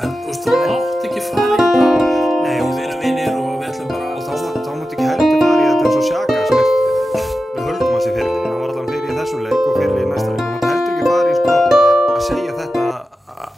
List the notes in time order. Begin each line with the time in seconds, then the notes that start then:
0.03 F2 F4
0.47 F4 C5
0.69 A3
1.11 F4
1.33 F2
1.37 G#4
1.59 F4
1.74 C4
1.81 D#4
1.96 A3 F4
2.60 F2 C4
3.04 C4
3.27 A3
3.68 A4
3.90 F2 F4
4.32 A4
4.55 A3 F4
4.98 C4
5.19 F2 D#4
5.41 F4
5.85 A3 C5
6.29 A4 D#5
6.50 F2 C5
7.14 A3 A4
7.58 F4
7.80 F2 C5
8.21 A4
8.45 A3
8.88 A4
9.09 F2 A4
9.51 C5
9.75 G2
10.17 A2
10.38 A#2 F4
10.62 F4
11.02 D4 C5
11.45 F4 F5
11.66 F2
11.71 D5
12.08 A#4
12.31 D4 A#4
12.74 F4